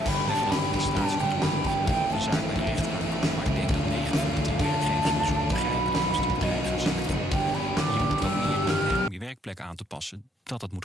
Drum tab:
CC |x-x-x-x-x-x-x-x-|x-x-x-x-x-x-x-x-|x-x-x-x-x-x-x-x-|x-x-x-x-x-x-x-x-|
SD |----oo------o---|----oo------o---|----oo------o---|----oo------o---|
BD |o-----ooo-----o-|o-----ooo-----o-|o-----ooo-----o-|o-----ooo-----o-|

CC |x-x-x-x-x-x-x-x-|
SD |----oo------o---|
BD |o-----ooo-----o-|